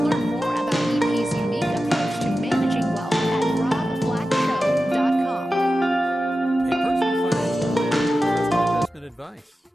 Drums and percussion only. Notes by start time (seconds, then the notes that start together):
0.12 kick, closed hi-hat
0.42 closed hi-hat
0.57 closed hi-hat
0.72 snare, closed hi-hat
1.02 closed hi-hat
1.17 closed hi-hat
1.31 kick, closed hi-hat
1.62 kick, closed hi-hat
1.77 closed hi-hat
1.91 snare, closed hi-hat
2.21 kick, closed hi-hat
2.37 closed hi-hat
2.52 kick, closed hi-hat
2.82 closed hi-hat
2.97 closed hi-hat
3.11 snare, closed hi-hat
3.42 closed hi-hat
3.57 closed hi-hat
3.71 kick, closed hi-hat
4.02 kick, closed hi-hat
4.17 closed hi-hat
4.31 snare, closed hi-hat
4.61 closed hi-hat
4.77 closed hi-hat
7.32 kick, closed hi-hat, crash
7.47 closed hi-hat
7.62 kick, closed hi-hat
7.77 closed hi-hat
7.92 snare, clap, closed hi-hat
8.07 closed hi-hat
8.22 closed hi-hat
8.37 closed hi-hat
8.52 closed hi-hat
8.67 closed hi-hat
8.82 kick, closed hi-hat